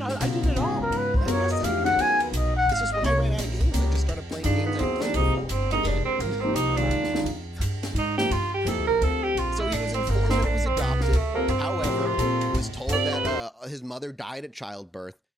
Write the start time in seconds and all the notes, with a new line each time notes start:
Already playing: G#2
0.08 snare
0.20 B2 C#3 F#3 B3 F4, snare, hi-hat pedal, ride
0.43 kick, ride
0.56 A#2 C#3 F#3 B3 F4, ride
0.62 G#4
0.68 G#2
0.79 F#2 A#4
0.90 G#2, ride
0.97 B4
1.14 C5, kick
1.25 F#2 F#3 B3 F4 A#4, hi-hat pedal, ride
1.31 C#5
1.50 D#5, ride
1.62 F2 E3 A3 D4 G4 F5, hi-hat pedal, ride
1.83 D#3 G#3 C#4 F#4 F#5, ride
1.96 D#2 F#3 B3 F4 A#4, ride
2.01 G#5
2.20 B4, ride
2.32 B1 D#5, hi-hat pedal, ride
2.56 F#5
2.66 G#1, ride
2.72 F5
2.92 D#5
3.02 C2 G3 A#3 C#4 E4 C#5, ride
3.37 A#1, snare, hi-hat pedal, ride
3.60 kick, ride
3.72 C#2 G3 A#3 C#4 G4, hi-hat pedal, ride
3.95 ride
4.09 F2, ride
4.31 snare
4.43 G2 D#3 D4 F4 G#4, hi-hat pedal, ride
4.66 B3
4.79 D#2 F#3 B3 C4 E4 G#4, ride
5.01 F3 A#3 D4 D#4 G4, snare
5.14 C2 G3 C4 D#4 F4 G#4, ride
5.26 G#1
5.36 F1 G3
5.49 G1 C4, hi-hat pedal, ride
5.71 G#3 D4 D#4 G4 A#4, ride
5.84 F1 D4, ride
6.05 C4, muted upright bass stroke
6.19 G#1 A#3, ride
6.41 F3 A#3 C4 D#4 G4
6.53 C2 D#4, hi-hat pedal, ride
6.76 D#3 G#3 D4 F4, ride
6.89 D#2, ride
7.04 snare
7.13 D#3 G#3 D4 F4, snare
7.24 F2, ride
7.60 G2, hi-hat pedal, ride
7.83 snare, ride
7.94 G#2, ride
7.98 D#4
8.18 F3 A#3 E4 G4, snare
8.30 G2 F4, ride
8.54 G4
8.65 F2 F3 A#3 E4 G4 A4, hi-hat pedal, ride
8.77 D2
8.87 A#1 A#4
9.01 D2 G3 C4 F4 A4, ride
9.24 G4
9.35 A#1, ride
9.39 F4
9.59 E4
9.72 A1 D4, hi-hat pedal, ride
9.94 C4, ride
10.07 G1 A#3, ride
10.29 A#3 C4 E4 A4 C5, snare
10.42 A#1 D4, ride
10.66 C4
10.76 C2 B3, hi-hat pedal, ride
11.00 A#3, snare
11.11 D2, ride
11.16 A3
11.34 G3 A#3 C4 F4 A4
11.48 G2 C4, ride
11.82 A2 F3 E4 G4 A#4, hi-hat pedal, ride
12.06 F4
12.18 A#2 G3 C4 F4 A4, hi-hat pedal, ride
12.41 ride
12.54 A2, ride
12.75 muted upright bass stroke
12.87 G2 G3 C4 F4 A4, hi-hat pedal, ride
12.93 D5
13.13 B4
13.23 E2 D4 G4 A4 A#4, ride
13.27 C5